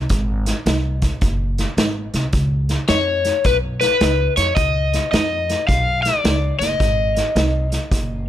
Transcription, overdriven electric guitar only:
2.89 C#5
3.46 B4
3.81 B4
4.37 C#5
4.55 D#5
5.11 D#5
5.67 F5
6.03 D5
6.59 D#5

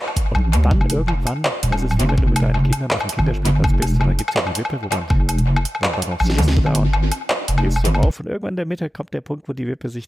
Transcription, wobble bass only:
0.34 A#1
0.53 D2
0.71 F1
1.63 D#1
2.00 F1
2.18 F1
3.19 G1
3.64 F1
5.10 F1
6.20 A1
6.38 D2
6.57 G1
7.48 F1
7.84 G1
8.03 G1

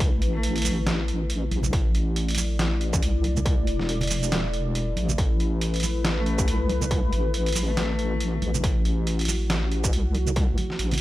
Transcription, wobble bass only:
Already playing: C2
0.22 A1
1.51 A1
1.73 A1
3.02 C2
3.67 E1
4.97 A1
5.18 A1
6.48 C2
7.13 A1
8.42 A1
8.64 A1
9.93 C2
10.79 A1

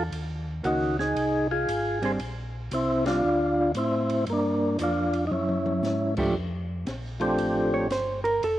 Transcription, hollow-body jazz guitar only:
0.64 D#3 A#3 C#4 F#4
2.02 G3 C4 D4
3.05 G3 C4 D4
4.80 F3 A#3 D4
6.17 F3 A3 D4 G4
7.74 C#5
7.92 C5
8.24 A#4
8.44 A4

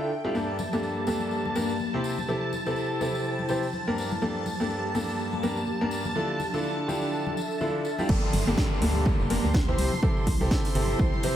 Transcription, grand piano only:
0.25 G3 D4 E4 F4 G4
0.35 G2 A#3 D4 G4 A4
0.73 G2 A#3 D4 G4 A4
1.07 G2 A#3 D4 G4 A4
1.56 G2 A#3 D4 G4 A#4
1.94 C3 C4 E4 G4 C5
2.28 C3 C4 E4 G4 A4
2.66 C3 C4 E4 G4 A4
3.01 C3 C4 E4 G4 A4
3.49 C3 C4 E4 G4 C5
3.87 G2 A#3 D4 G4 A#4
4.22 G2 A#3 D4 G4 A4
4.60 G2 A#3 D4 G4 A4
4.95 G2 A#3 D4 G4 A4
5.43 G2 A#3 D4 G4 A#4
5.81 G2 A#3 D4 G4 A#4
6.16 D3 D4 E4 F4 A4
6.54 D3 D4 E4 F4 A4
6.88 D3 D4 E4 F4 G4
7.61 D3 D4 E4 F4 A4
7.99 G3 D4 E4 F4 G4
8.09 G2 A#3 D4 G4 A4
8.47 G2 A#3 D4 G4 A4
8.82 G2 A#3 D4 G4 A4
9.30 G2 A#3 D4 G4 A#4
9.68 C3 C4 E4 G4 C5
10.03 C3 C4 E4 G4 A4
10.41 C3 C4 E4 G4 A4
10.75 C3 C4 E4 G4 A4
11.24 C3 C4 E4 G4 C5

